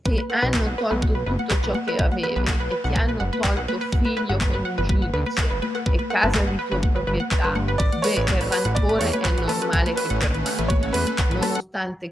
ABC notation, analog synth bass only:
X:1
M:4/4
L:1/16
Q:1/4=124
K:Bm
V:1 name="Analog synth bass" clef=bass
B,,, z2 B,,,3 z B,,,3 F,,, z2 B,,, z2 | B,,, z2 B,,,3 z B,,,3 F,,, z2 B,,, z2 | G,,, z2 G,,,3 z G,,,3 D,, z2 G,,, z2 | G,,, z2 G,,,3 z G,,,3 G,,, z2 G,,,3 |
A,,, z2 A,,,3 z A,,,3 E,, z2 A,,, z2 | A,,, z2 A,,,3 z A,,,3 E,, z2 A,,, z2 |]